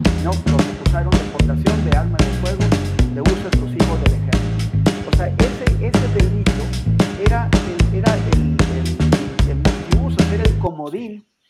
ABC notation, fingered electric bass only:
X:1
M:4/4
L:1/16
Q:1/4=112
K:Alyd
V:1 name="Fingered electric bass" clef=bass
E,,3 D,, z2 C,,2 z2 D,,2 D,,2 A,,,2 | B,,,3 A,,, z2 B,,2 z2 B,,2 B,,,2 G,,,2 | A,,,3 G,,, z2 F,,,2 z2 G,,,2 G,,,2 A,,,2 | B,,,3 A,,, z2 G,,,2 z2 A,,,2 A,,,2 D,,2 |
E,,3 D,, z2 C,,2 z2 E,,2 E,,2 G,,,2 |]